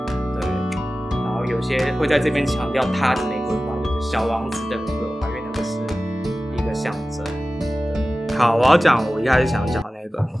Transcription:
Already playing: steel-string acoustic guitar B2 A3 F#4, glockenspiel D6
0.07 upright bass B1, steel-string acoustic guitar D4, clap
0.42 upright bass F#2, steel-string acoustic guitar F#4, glockenspiel C#6, clap
0.75 upright bass A1, steel-string acoustic guitar A3, glockenspiel B5
1.11 upright bass B1, steel-string acoustic guitar B2, glockenspiel D6, kick
1.47 steel-string acoustic guitar A3
1.80 steel-string acoustic guitar F#4, clap
2.14 upright bass B1, steel-string acoustic guitar D4
2.48 steel-string acoustic guitar A3, glockenspiel D6, kick
2.81 upright bass F#2, steel-string acoustic guitar D4, glockenspiel C#6, clap
3.16 upright bass D2, steel-string acoustic guitar F#4, glockenspiel B5, clap
3.49 upright bass C#2, steel-string acoustic guitar A3
3.85 upright bass D2, glockenspiel D6, kick
4.18 steel-string acoustic guitar A3, tambourine
4.53 steel-string acoustic guitar E4, glockenspiel C#6, clap
4.87 upright bass D2, steel-string acoustic guitar D4, tambourine
5.22 steel-string acoustic guitar A3, glockenspiel B5, kick
5.55 upright bass A2, steel-string acoustic guitar D4, clap, tambourine
5.89 upright bass F#2, steel-string acoustic guitar E4, clap
6.24 upright bass C#2, steel-string acoustic guitar A3, tambourine
6.58 upright bass D2, steel-string acoustic guitar D3, glockenspiel A5, kick
6.92 steel-string acoustic guitar A3, tambourine
7.26 steel-string acoustic guitar E4, clap
7.60 upright bass D2, steel-string acoustic guitar D4, tambourine
7.95 steel-string acoustic guitar A3, kick
8.29 upright bass A2, steel-string acoustic guitar D4, clap, tambourine
8.63 upright bass F#2, steel-string acoustic guitar E4, clap
8.96 upright bass D2, steel-string acoustic guitar A3, tambourine
9.32 upright bass E1, steel-string acoustic guitar E2, ambient pad E3 E4 F#4 G#4 B4, glockenspiel G#5, kick, crash
9.67 steel-string acoustic guitar B3, tambourine

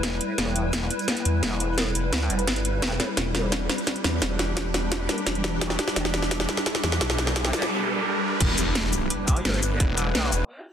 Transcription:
Already playing: synth drone G3 E4 B4
0.03 detuned saw bass E1, kick, snare, closed hi-hat
0.21 closed hi-hat
0.38 detuned saw bass E1, kick, snare, closed hi-hat
0.56 closed hi-hat
0.73 kick, snare, closed hi-hat
0.90 closed hi-hat
0.99 closed hi-hat
1.08 kick, snare, closed hi-hat
1.17 closed hi-hat
1.25 detuned saw bass E2, closed hi-hat
1.43 detuned saw bass E1, kick, snare, closed hi-hat
1.60 closed hi-hat
1.78 kick, snare, closed hi-hat
1.95 detuned saw bass F1, closed hi-hat
2.13 detuned saw bass D2, kick, snare, closed hi-hat
2.30 detuned saw bass F1, closed hi-hat
2.39 closed hi-hat
2.47 detuned saw bass G1, kick, snare, closed hi-hat
2.56 closed hi-hat
2.65 closed hi-hat
2.82 detuned saw bass E1, synth drone D4 G4, kick, snare, closed hi-hat, riser
3.00 snare, closed hi-hat
3.17 detuned saw bass E1, kick, snare, closed hi-hat
3.35 snare, closed hi-hat
3.52 kick, snare, closed hi-hat
3.70 snare, closed hi-hat
3.78 closed hi-hat
3.87 kick, snare, closed hi-hat
3.96 closed hi-hat
4.04 detuned saw bass E2, snare, closed hi-hat
4.22 detuned saw bass E1, kick, snare, closed hi-hat
4.39 snare, closed hi-hat
4.57 kick, snare, closed hi-hat
4.74 snare, closed hi-hat
4.92 kick, snare, closed hi-hat
5.09 snare, closed hi-hat
5.18 closed hi-hat
5.27 detuned saw bass E1, kick, snare, closed hi-hat
5.35 closed hi-hat
5.44 snare, closed hi-hat
5.61 detuned saw bass E1, kick, snare, closed hi-hat
5.70 snare
5.79 snare, closed hi-hat
5.88 snare
5.96 detuned saw bass E1, kick, snare, closed hi-hat
6.05 snare
6.14 snare, closed hi-hat
6.22 snare
6.31 kick, snare, closed hi-hat
6.40 snare
6.49 snare, closed hi-hat
6.57 snare, closed hi-hat
6.66 kick, snare, closed hi-hat
6.75 snare, closed hi-hat
6.83 detuned saw bass E2, snare, closed hi-hat
6.92 snare
7.01 detuned saw bass B1, kick, snare, closed hi-hat, noise sweep
7.10 snare
7.18 snare, closed hi-hat
7.27 snare
7.36 kick, snare, closed hi-hat
7.45 snare
7.53 snare, closed hi-hat
7.62 snare
8.40 detuned saw bass E1, synth drone G3 E4 B4, kick, closed hi-hat, crash, impact
8.58 detuned saw bass E1, closed hi-hat, shaker
8.75 snare, closed hi-hat
8.93 closed hi-hat, shaker
9.10 closed hi-hat
9.28 kick, closed hi-hat, shaker
9.37 closed hi-hat
9.45 detuned saw bass G1, snare, closed hi-hat
9.54 closed hi-hat, shaker
9.63 closed hi-hat, shaker
9.80 detuned saw bass E1, kick, closed hi-hat
9.97 closed hi-hat, shaker
10.15 detuned saw bass B1, snare, closed hi-hat
10.32 detuned saw bass E1, closed hi-hat, shaker

